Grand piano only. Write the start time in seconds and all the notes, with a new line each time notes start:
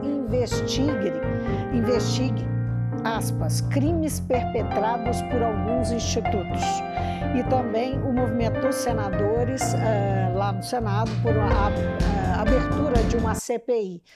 Already playing: G#3 A#3 C4
0.51 G#3 A#3 C4 A#4
0.88 C4 C5
1.23 A#3 A#4
1.46 G3 G4
1.83 G#3 G#4
1.94 D3 A#3 C4 A#4
2.92 D3 A#3 C4
4.34 F4 F5
4.58 F3 G3 C4
4.71 G4 G5
5.06 F4 F5
5.31 D4 D5
5.68 E4 E5
6.25 F4 F5
6.50 F3 G3 C4
6.62 G4 G5
6.97 F4 F5
7.21 D4 D5
7.46 G#3 A#3 C4
7.59 D#4 D#5
8.17 C4 C5
8.54 D4 D5
8.65 C4 C5
9.13 D#4 D#5
9.61 D3 A#3 C4 F4 F5
11.27 D4 D5
11.40 A#3 A#4
11.51 F3 G3 A3 C4 C5
12.46 D4 D5
12.71 F3 G3 A3